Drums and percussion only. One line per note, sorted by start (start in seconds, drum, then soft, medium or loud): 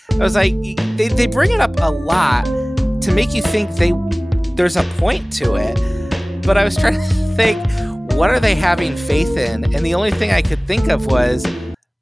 0.11 kick loud
0.11 closed hi-hat medium
0.43 kick medium
0.43 closed hi-hat medium
0.78 snare medium
0.78 closed hi-hat medium
1.10 kick medium
1.10 closed hi-hat medium
1.44 kick medium
1.44 closed hi-hat medium
1.77 kick medium
1.77 closed hi-hat medium
2.10 snare loud
2.10 closed hi-hat medium
2.32 kick medium
2.45 closed hi-hat medium
2.77 kick loud
2.77 closed hi-hat medium
3.09 kick medium
3.09 closed hi-hat medium
3.44 snare medium
3.44 closed hi-hat medium
3.77 kick medium
3.77 closed hi-hat medium
4.12 closed hi-hat medium
4.32 kick loud
4.44 closed hi-hat medium
4.77 snare loud
4.77 closed hi-hat medium
4.99 kick medium
5.12 snare soft
5.12 closed hi-hat medium
5.44 kick loud
5.44 closed hi-hat medium
5.76 kick loud
5.76 closed hi-hat medium
6.11 snare loud
6.11 closed hi-hat medium
6.43 kick medium
6.43 closed hi-hat medium
6.78 kick medium
6.78 closed hi-hat medium
7.10 kick medium
7.10 closed hi-hat medium
7.43 snare loud
7.43 closed hi-hat medium
7.65 kick medium
7.78 closed hi-hat medium
8.10 kick loud
8.10 closed hi-hat medium
8.43 kick medium
8.43 closed hi-hat medium
8.77 snare loud
8.77 closed hi-hat medium
9.10 kick medium
9.10 closed hi-hat medium
9.46 closed hi-hat medium
9.65 kick loud
9.77 closed hi-hat medium
10.10 snare loud
10.10 closed hi-hat medium
10.32 kick medium
10.45 kick medium
10.45 snare soft
10.45 closed hi-hat medium
10.77 kick loud
10.77 closed hi-hat medium
11.09 kick medium
11.09 closed hi-hat medium
11.44 snare loud
11.44 closed hi-hat medium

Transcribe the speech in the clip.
I was like, they they bring it up a lot to make you think they there's a point to it. But I was trying to think, what are they having faith in? And the only thing I could think of was